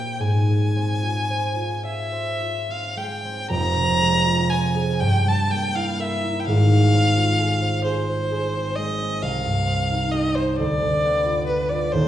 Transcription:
0.00 0.25 A#2 medium
0.00 0.25 A#3 soft
0.00 0.75 C4 soft
0.00 0.25 G4 soft
0.00 0.26 A#4 soft
0.00 1.29 C5 soft
0.00 0.22 G5 medium
0.19 3.54 G#2 soft
0.19 1.85 G#5 medium
0.48 2.95 G#3 soft
0.76 2.67 C4 soft
1.03 1.55 F4 soft
1.30 2.11 C5 soft
1.56 2.38 F4 soft
1.84 2.72 E5 medium
1.84 5.03 F5 soft
2.12 4.49 C5 soft
2.40 4.25 F4 soft
2.69 3.24 C4 soft
2.69 2.99 F5 medium
2.96 4.00 G#3 soft
2.96 3.50 G5 medium
3.25 5.03 C4 soft
3.49 5.03 F1 medium
3.49 5.03 F2 medium
3.49 4.52 A#5 loud
3.76 5.04 C3 soft
4.01 5.04 G#3 soft
4.26 5.04 F4 soft
4.50 5.03 C5 soft
4.50 5.01 G#5 medium
4.75 5.03 G#4 soft
5.00 6.50 G2 medium
5.00 5.29 G5 medium
5.26 6.50 G3 soft
5.26 5.52 A5 medium
5.50 6.50 A#3 soft
5.50 5.77 G5 medium
5.75 6.22 E4 soft
5.75 6.02 F5 medium
5.99 6.50 A#4 soft
5.99 6.42 E5 medium
6.24 6.50 E4 soft
6.40 6.47 G5 medium
6.45 9.24 G#1 medium
6.45 9.25 G#2 medium
6.45 7.83 F5 loud
6.71 8.77 G#3 soft
6.94 8.54 C4 soft
7.16 9.24 F4 soft
7.39 7.84 G#4 soft
7.62 8.08 C5 soft
7.84 8.31 G#4 medium
7.84 8.77 C5 medium
8.09 10.35 C5 soft
8.32 9.25 G#4 soft
8.55 8.99 C4 soft
8.75 9.25 G#3 soft
8.75 9.23 D#5 medium
9.00 9.66 C4 soft
9.22 10.62 C2 medium
9.22 10.13 F5 medium
9.45 10.62 G2 soft
9.68 10.62 C4 soft
9.91 10.62 D#4 soft
10.12 10.62 G4 soft
10.12 10.37 D#5 medium
10.35 10.58 C5 medium
10.35 10.62 C5 soft
10.57 11.96 D2 medium
10.57 11.46 D5 medium
10.81 11.96 D3 soft
11.04 11.97 B3 soft
11.26 11.71 F4 soft
11.47 11.71 B4 medium
11.47 11.97 B4 soft
11.69 11.97 F4 soft
11.69 11.94 D5 medium
11.92 12.07 D#1 medium
11.92 12.07 D#2 medium
11.92 12.07 C5 medium

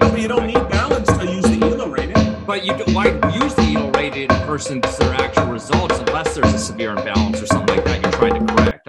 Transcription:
0.01 bombo rim medium
0.01 bombo low loud
0.01 cowbell medium
0.01 djembe slap soft
0.01 djembe tone medium
0.01 high conga medium
0.01 djembe bass medium
0.01 low conga medium
0.01 shekere medium
0.19 bombo rim soft
0.37 cowbell soft
0.37 djembe tone medium
0.55 bombo rim medium
0.55 cowbell medium
0.55 djembe tone loud
0.55 djembe tone medium
0.72 bombo rim soft
0.72 bombo low loud
0.72 djembe slap soft
0.72 high conga medium
0.72 shekere medium
0.91 cowbell medium
0.91 djembe slap medium
0.91 djembe tone medium
0.91 shekere soft
1.08 bombo rim medium
1.08 djembe slap soft
1.08 djembe tone loud
1.08 djembe bass medium
1.08 low conga medium
1.27 bombo rim soft
1.27 cowbell medium
1.27 high conga soft
1.44 bombo low medium
1.44 djembe tone medium
1.44 high conga medium
1.44 shekere medium
1.62 bombo rim medium
1.62 cowbell medium
1.62 djembe slap soft
1.62 djembe tone loud
1.62 djembe tone medium
1.62 shekere soft
1.80 bombo rim soft
1.80 cowbell soft
1.98 bombo rim soft
1.98 djembe slap medium
1.98 djembe tone medium
1.98 shekere soft
2.15 bombo rim loud
2.15 bombo low medium
2.15 cowbell medium
2.15 djembe slap soft
2.15 high conga medium
2.15 low conga medium
2.15 djembe bass medium
2.15 shekere medium
2.34 bombo rim soft
2.52 cowbell soft
2.69 bombo rim medium
2.69 cowbell medium
2.69 djembe tone medium
2.87 bombo rim soft
2.87 bombo low medium
2.87 high conga medium
2.87 shekere medium
3.05 cowbell medium
3.05 djembe slap medium
3.05 djembe tone loud
3.05 shekere soft
3.23 bombo rim loud
3.23 djembe slap soft
3.23 djembe bass medium
3.23 low conga medium
3.40 bombo rim soft
3.40 cowbell medium
3.40 djembe slap medium
3.40 high conga soft
3.58 bombo low medium
3.58 djembe tone loud
3.58 high conga medium
3.58 shekere medium
3.76 bombo rim medium
3.76 cowbell medium
3.76 djembe slap soft
3.76 djembe tone medium
3.76 shekere soft
3.94 bombo rim soft
3.94 cowbell medium
3.94 djembe slap medium
4.12 bombo rim soft
4.12 djembe slap medium
4.12 shekere soft
4.30 bombo rim loud
4.30 bombo low loud
4.30 cowbell medium
4.30 djembe slap soft
4.30 high conga medium
4.30 djembe bass medium
4.30 low conga medium
4.30 shekere medium
4.48 bombo rim soft
4.66 cowbell medium
4.83 bombo rim medium
4.83 cowbell medium
4.83 djembe slap medium
4.83 djembe tone soft
5.01 bombo rim soft
5.01 bombo low loud
5.01 djembe slap medium
5.01 djembe slap soft
5.01 high conga medium
5.01 shekere medium
5.19 cowbell soft
5.19 djembe slap medium
5.19 shekere soft
5.37 bombo rim loud
5.37 djembe slap soft
5.37 djembe slap medium
5.37 low conga medium
5.37 djembe bass medium
5.55 bombo rim soft
5.55 high conga soft
5.72 bombo low medium
5.72 djembe slap medium
5.72 high conga medium
5.72 shekere medium
5.90 bombo rim medium
5.90 cowbell medium
5.90 djembe slap medium
5.90 djembe slap soft
5.90 djembe tone medium
5.90 shekere soft
6.07 bombo rim soft
6.07 cowbell medium
6.07 djembe slap medium
6.26 bombo rim soft
6.26 djembe slap medium
6.26 djembe slap soft
6.26 shekere soft
6.43 bombo rim loud
6.43 bombo low loud
6.43 cowbell medium
6.43 high conga medium
6.43 djembe bass medium
6.43 low conga medium
6.43 shekere medium
6.63 high conga soft
6.80 cowbell medium
6.80 shekere soft
6.97 bombo rim medium
6.97 cowbell medium
6.97 djembe slap soft
6.97 djembe tone medium
6.97 shekere soft
7.15 bombo low loud
7.15 high conga medium
7.15 shekere medium
7.33 cowbell medium
7.33 djembe slap medium
7.33 high conga soft
7.33 shekere soft
7.50 bombo rim loud
7.50 djembe bass medium
7.50 low conga medium
7.68 cowbell medium
7.68 djembe slap loud
7.68 low conga soft
7.77 djembe tone medium
7.86 bombo rim soft
7.86 bombo low medium
7.86 djembe slap soft
7.86 djembe tone medium
7.86 low conga medium
7.86 shekere medium
8.04 bombo rim medium
8.04 cowbell medium
8.04 djembe slap medium
8.04 djembe tone medium
8.04 low conga medium
8.04 shekere soft
8.13 djembe slap medium
8.22 cowbell soft
8.22 djembe tone medium
8.22 high conga medium
8.31 djembe tone medium
8.40 high conga medium
8.48 djembe slap medium
8.57 bombo rim loud
8.57 bombo low loud
8.57 cowbell medium
8.57 djembe slap medium
8.57 djembe slap soft
8.57 high conga medium
8.57 low conga medium
8.57 djembe bass medium
8.57 shekere medium
8.66 djembe tone medium

